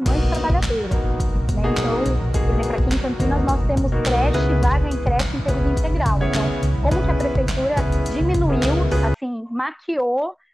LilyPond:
<<
  \new Staff \with { instrumentName = "Grand piano" } { \time 4/4 \key b \major \tempo 4 = 105 <ais b dis' fis' ais'>8. r8. <ais b dis' fis' ais'>8. r8 <ais b dis' fis' gis'>8. r8 | <ais b dis' fis' gis'>8. r8. <ais b dis' fis' ais'>8. r8 <ais b dis' fis' ais'>8. <b cis' e' gis' b'>8~ | <b cis' e' gis' b'>4 r8 <b cis' e' gis' b'>8. r8 <b cis' e' gis' cis''>8. r8 | <b cis' e' gis' b'>8. r8. <b cis' e' gis' b'>8. r8 <b cis' e' gis' ais'>8. <b cis' eis' gis' b'>8 | }
  \new Staff \with { instrumentName = "Supersaw synth" } { \clef bass \time 4/4 \key b \major << { <fis fis'>1~ | <fis fis'>2.~ <fis fis'>8 <e e'>8~ | <e e'>1~ | <e e'>2.~ <e e'>8 <eis eis'>8 | } \\ { <b, dis ais'>1~ | <b, dis ais'>2.~ <b, dis ais'>8 <cis gis b>8~ | <cis gis b>1~ | <cis gis b>1 | } >> }
  \new Staff \with { instrumentName = "Fingered electric bass" } { \clef bass \time 4/4 \key b \major b,,8 r16 b,,16 r8 ais,,8 r16 b,,16 b,8 b,16 r16 b,,16 ais,,16 | b,,8 r16 b,,16 r8 dis,8 r16 b,,16 b,8 b,,8 cis,8~ | cis,8 r16 cis,16 r8 cis,8 r16 cis,16 cis8 cis16 r16 cis,16 c,16 | cis,8 r16 cis,16 r8 cis,8 r16 cis,16 cis8 cis,8 cis,8 | }
  \new DrumStaff \with { instrumentName = "Drums" } \drummode { \time 4/4 <cymc hh bd>8 hh16 bd16 <hc hh sn>8 <hh bd>8 <hh bd>8 <hh bd>8 <hc hh sn>8 hh8 | <hh bd>8 hh16 bd16 <hc hh sn>8 <hh bd>8 <hh bd>8 <hh bd>8 <hc hh sn>8 hh8 | <hh bd>8 hh16 bd16 <hc hh sn>8 <hh bd>8 <hh bd>8 <hh bd>8 <hc hh sn>8 hh8 | <hh bd>8 hh16 bd16 <hc hh sn>8 <hh bd>16 hh16 hh8 <hh bd>8 <hc hh sn>8 hho8 | }
>>